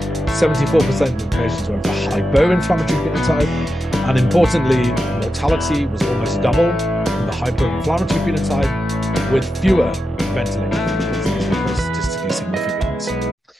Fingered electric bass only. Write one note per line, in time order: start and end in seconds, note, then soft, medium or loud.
0.00 0.25 G1 medium
0.28 0.76 A1 loud
0.80 1.04 G1 loud
1.06 1.31 E1 medium
1.32 1.57 E1 medium
1.59 1.83 E1 medium
1.85 2.34 G1 medium
2.37 2.85 A1 medium
2.90 3.14 G1 medium
3.17 3.40 B1 medium
3.41 3.65 E1 medium
3.68 3.92 E1 medium
3.94 4.42 G1 medium
4.45 4.94 A1 loud
4.96 5.21 G1 medium
5.22 5.47 E1 medium
5.49 5.74 E1 medium
5.76 6.00 E1 medium
6.01 6.50 G1 medium
6.54 7.02 A1 medium
7.06 7.30 G1 medium
7.31 7.56 E1 medium
7.58 7.83 E1 medium
7.84 8.08 E1 medium
8.10 8.59 G1 medium
8.64 9.12 A1 loud
9.15 9.39 G1 medium
9.41 9.65 E1 medium
9.68 9.92 E1 medium
9.93 10.17 E1 medium
10.19 10.68 G1 medium
10.71 11.20 A1 loud
11.25 11.49 G1 medium
11.51 11.75 B1 medium
11.78 11.98 E2 medium
12.82 12.92 C#2 loud
13.10 13.30 B1 medium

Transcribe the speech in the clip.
74% of the patients were of the hypoinflammatory phenotype, and importantly, mortality was almost double in the hyperinflammatory phenotype with fewer ventilator free days, and these were both statistically significant.